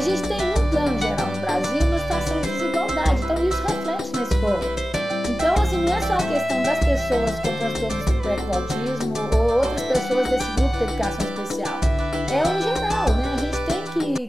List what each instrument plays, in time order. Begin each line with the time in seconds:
Already playing: nylon-string guitar G2, soprano saxophone D5
0.08 nylon-string guitar F#3 B3 D4, cavaquinho G4 B4 D5, pandeiro, maracas
0.23 muted cavaquinho stroke, pandeiro, maracas, surdo
0.38 cavaquinho G4 B4 D5, soprano saxophone E5, pandeiro, maracas, surdo
0.56 nylon-string guitar D3 F#3 B3 D4, soprano saxophone D5, pandeiro, maracas, surdo
0.72 nylon-string guitar F#3 B3 D4, cavaquinho G4 B4 D5, pandeiro, maracas
0.86 cavaquinho F#4 G4 B4 D5, pandeiro
1.01 cavaquinho G4 B4 D5, soprano saxophone F#5, pandeiro, maracas, surdo
1.18 nylon-string guitar G2 F#3 B3 D4, cavaquinho F#4 G4 B4 D5, soprano saxophone D5, pandeiro, maracas, surdo
1.34 cavaquinho G4 B4 D5, pandeiro, maracas
1.49 nylon-string guitar F#3 B3 D4, muted cavaquinho stroke, pandeiro
1.64 cavaquinho G4 B4 D5, pandeiro, maracas
1.81 nylon-string guitar D3, pandeiro, maracas, surdo
1.96 cavaquinho G4 B4 D5, pandeiro, maracas, surdo
2.11 nylon-string guitar F#3 B3 D4, cavaquinho F#4 G4 B4 D5, pandeiro, maracas
2.26 nylon-string guitar C4 E4 B4, pandeiro, maracas, surdo
2.43 nylon-string guitar G3, cavaquinho E4 B4 C5 E5, soprano saxophone C5, pandeiro, maracas, surdo
2.59 nylon-string guitar C4 E4, cavaquinho B4 C5 E5, pandeiro, maracas
2.74 muted cavaquinho stroke, pandeiro
2.89 cavaquinho C5 E5, pandeiro, maracas, surdo
3.06 nylon-string guitar G3, pandeiro, maracas, surdo
3.22 nylon-string guitar C4 E4 B4, cavaquinho B4 C5 E5, pandeiro, maracas
3.36 cavaquinho E4 B4 C5 E5, pandeiro
3.51 cavaquinho B4 C5 E5, pandeiro, maracas, surdo
3.68 nylon-string guitar G3 C4 E4 B4, cavaquinho E4 B4 C5 E5, pandeiro, maracas, surdo
3.84 cavaquinho B4 C5 E5, pandeiro, maracas
3.99 nylon-string guitar C4 E4 B4, muted cavaquinho stroke, pandeiro
4.14 cavaquinho B4 C5 E5, pandeiro, maracas
4.31 nylon-string guitar G3, soprano saxophone B4, pandeiro, maracas, surdo
4.47 cavaquinho B4 C5 E5, pandeiro, maracas, surdo
4.61 nylon-string guitar C4 E4 B4, cavaquinho E4 B4 C5 E5, pandeiro
4.77 soprano saxophone C5, pandeiro, maracas, surdo
4.93 nylon-string guitar A2 G3 C4 E4, cavaquinho A4 C5 E5 G5, soprano saxophone D5, pandeiro, maracas, surdo
5.10 nylon-string guitar G3 C4 E4, cavaquinho C5 E5 G5, pandeiro, maracas
5.24 muted cavaquinho stroke, pandeiro, maracas, surdo
5.39 cavaquinho C5 E5 G5, soprano saxophone E5, pandeiro, maracas, surdo
5.56 nylon-string guitar E3 G3 C4 E4, soprano saxophone C5, pandeiro, maracas, surdo
5.73 nylon-string guitar G3 C4 E4, cavaquinho C5 E5 G5, pandeiro, maracas
5.87 cavaquinho A4 C5 E5 G5, pandeiro, maracas
6.02 cavaquinho C5 E5 G5, soprano saxophone D5, pandeiro, maracas, surdo
6.19 nylon-string guitar A2 G3 C4 E4, cavaquinho A4 C5 E5 G5, soprano saxophone E5, pandeiro, maracas, surdo
6.35 cavaquinho C5 E5 G5, pandeiro, maracas
6.49 nylon-string guitar G3 C4 E4, muted cavaquinho stroke, pandeiro, maracas
6.64 cavaquinho C5 E5 G5, pandeiro, maracas
6.81 nylon-string guitar E3, pandeiro, maracas, surdo
6.97 cavaquinho C5 E5 G5, pandeiro, maracas, surdo
7.12 nylon-string guitar G3 C4 E4, cavaquinho A4 C5 E5 G5, pandeiro
7.27 pandeiro, maracas, surdo
7.43 nylon-string guitar D3 A3 C4 F#4, cavaquinho F#4 A4 C5 D5, soprano saxophone C5, pandeiro, maracas, surdo
7.60 nylon-string guitar A3 C4 F#4, cavaquinho A4 C5 D5, pandeiro, maracas
7.75 muted cavaquinho stroke, pandeiro, maracas, surdo
7.90 cavaquinho A4 C5 D5, pandeiro, maracas, surdo
8.01 soprano saxophone D5
8.06 nylon-string guitar A2 A3 C4 F#4, pandeiro, maracas, surdo
8.10 soprano saxophone C5
8.20 nylon-string guitar A3 C4, soprano saxophone B4, cavaquinho D5, pandeiro, maracas
8.24 nylon-string guitar F#4, cavaquinho A4 C5
8.29 soprano saxophone C5
8.38 cavaquinho F#4 A4 C5 D5, pandeiro
8.52 nylon-string guitar A3 C4 F#4, cavaquinho A4 C5 D5, pandeiro, maracas, surdo
8.69 nylon-string guitar D3 A3 C4 F#4, cavaquinho F#4 A4 C5 D5, pandeiro, maracas, surdo
8.86 cavaquinho A4 C5 D5, pandeiro, maracas
9.00 nylon-string guitar A3 C4 F#4, muted cavaquinho stroke, pandeiro, maracas
9.15 cavaquinho A4 C5 D5, pandeiro, maracas
9.32 nylon-string guitar A2, soprano saxophone D5, pandeiro, maracas, surdo
9.48 cavaquinho A4 C5 D5, pandeiro, maracas, surdo
9.63 nylon-string guitar A3 C4 F#4, cavaquinho F#4 A4 C5 D5, pandeiro, maracas
9.77 nylon-string guitar D4 E4 B4, soprano saxophone E5, pandeiro, maracas, surdo
9.94 nylon-string guitar G3, cavaquinho E4 G4 B4 D5, soprano saxophone F#5, pandeiro, maracas, surdo
10.11 nylon-string guitar D4 E4 B4, cavaquinho G4 B4 D5, pandeiro, maracas
10.25 muted cavaquinho stroke, pandeiro, surdo
10.39 cavaquinho G4 B4 D5, soprano saxophone G5, pandeiro, maracas, surdo
10.57 nylon-string guitar D3, soprano saxophone F#5, pandeiro, maracas, surdo
10.73 nylon-string guitar D4 E4 B4, cavaquinho G4 B4 D5, pandeiro, maracas
10.88 cavaquinho E4 G4 B4 D5, pandeiro
11.02 nylon-string guitar D4 E4 B4, cavaquinho G4 B4 D5, pandeiro, maracas, surdo
11.19 nylon-string guitar G3 D4 E4 B4, cavaquinho E4 G4 B4 D5, pandeiro, maracas, surdo
11.36 cavaquinho G4 B4 D5, pandeiro, maracas
11.50 nylon-string guitar D4 E4 B4, muted cavaquinho stroke, pandeiro, maracas
11.65 cavaquinho G4 B4 D5, pandeiro, maracas
11.82 nylon-string guitar D3, soprano saxophone E5, pandeiro, maracas, surdo
11.98 cavaquinho G4 B4 D5, pandeiro, maracas, surdo
12.13 nylon-string guitar D4 E4 B4, cavaquinho E4 G4 B4 D5, pandeiro
12.28 nylon-string guitar D4 G4 B4, soprano saxophone F#5, pandeiro, maracas, surdo
12.45 nylon-string guitar E3, cavaquinho E4 G4 B4 D5, soprano saxophone G5, pandeiro, maracas, surdo
12.61 nylon-string guitar D4 G4 B4, cavaquinho G4 B4 D5, pandeiro, maracas
12.75 muted cavaquinho stroke, pandeiro, maracas, surdo
12.90 cavaquinho G4 B4 D5, soprano saxophone A5, pandeiro, maracas, surdo
13.07 nylon-string guitar B2 D4 G4 B4, soprano saxophone G5, pandeiro, maracas, surdo
13.23 nylon-string guitar D4 G4 B4, cavaquinho G4 B4 D5, pandeiro, maracas
13.38 cavaquinho E4 G4 B4 D5, pandeiro, maracas
13.53 nylon-string guitar D4 G4 B4, cavaquinho G4 B4 D5, pandeiro, maracas, surdo
13.70 nylon-string guitar E3 D4 G4 B4, cavaquinho E4 G4 B4 D5, pandeiro, maracas, surdo
13.86 cavaquinho G4 B4 D5, pandeiro, maracas
14.00 nylon-string guitar D4 G4 B4, muted cavaquinho stroke, pandeiro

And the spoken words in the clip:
gente tem num plano geral no Brasil uma situação de desigualdade, então isso reflete na escola. Então, assim, não é só a questão das pessoas com transtorno do espectro do autismo ou outras pessoas desse grupo de educação especial. É em geral, né? A gente tem que,